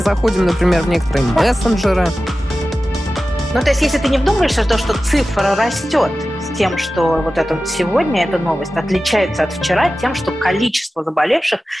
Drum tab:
CC |----------------|----------------|----------------|x---------------|
HH |xxoxxxoxxxoxxxox|xxoxxxoxxxoxxxox|xxoxxxoxxxoxxxox|----------------|
CP |----x------xx---|----x-------x---|----x------xx---|----------------|
SD |--r----r--------|--r-------------|--r----r--------|----------------|
BD |o---o---o---o---|o---o---o---o---|o---o---o---o---|----------------|

CC |----------------|----------------|
HH |----------------|----------------|
CP |----------------|----------------|
SD |----------------|----------------|
BD |----------------|----------------|